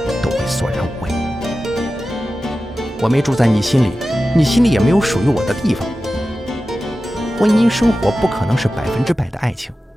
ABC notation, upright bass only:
X:1
M:3/4
L:1/8
Q:"Swing" 1/4=178
K:Dphr
V:1 name="Upright bass" clef=bass
B,,,2 C,,2 D,,2 | E,,6 | D,,6 | [K:Dm] D,,6 |
C,,6 | F,,6 | D,,6 | G,,,2 C,,2 B,,,2 |
A,,,6 |]